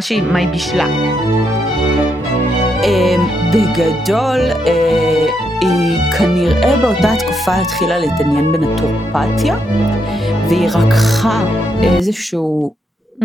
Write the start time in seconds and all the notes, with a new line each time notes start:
0.14 D2 D3 F#4 A4 D5
0.40 D4 F#4 E5
0.67 D2 D3 F#4 A4 B4 F#5
0.94 D4 F#4
1.07 B5
1.20 A1 A2 E4 A4 A5
1.46 C#4 G4 G5
1.71 D2 D3 F#4 A4 F#5
1.98 D4 F#4 D5
2.24 B1 B2 D4 B4 C#5 E5
2.51 F#5
2.76 G1 G2 D4 B4 G5
3.02 B5
3.30 A1 A2 D4 A4 F#5
3.84 C#4 A4
4.36 D2 D3 B4 D5
4.63 D4 A4 E5
4.90 A1 A2 F#5
5.16 D4 A4
5.29 B5
5.41 A1 A2 A4 A5
5.67 C#4 A4 G5
5.94 D2 A4 F#5
6.20 D4 A4 D5
6.46 D2 B4 D5
6.72 D4 B4 E5
6.98 E1 E2 B4 F#5
7.24 D4 B4 G#5
7.51 A1 A2 C#5 A5
7.80 C#4 A4
8.07 E1 E2 E5
8.34 C#4 A4 C#5
8.60 A1 A2 E4 A4 C#5
8.73 C#4 C#5 E5
8.87 E4 A4 C#5
9.00 C#4 C#5 E5
9.12 A1 A2 E4 A4 C#5
9.26 C#4 C#5 E5
9.39 E4 A4 C#5
9.53 C#4 C#5 E5
9.65 G#1 G#2 E4 B4 D5
9.78 D4 G#4 E5
9.92 E4 B4 D5
10.05 D4 G#4 E5
10.18 G#1 G#2 E4 B4 D5
10.32 D4 G#4 E5
10.45 E4 B4 D5
10.58 D4 G#4 E5
10.71 A1 A2 E4 A4 C#5
10.84 C#4 C#5 E5
10.97 E4 A4 C#5
11.10 C#4 C#5 E5
11.23 A1 A2 E4 A4 C#5
11.36 C#4 C#5 E5
11.48 E4 A4 C#5
11.61 C#4 C#5 E5
11.75 F#1 F#2 A3 A4 A5
11.88 C#4 F#4 F#5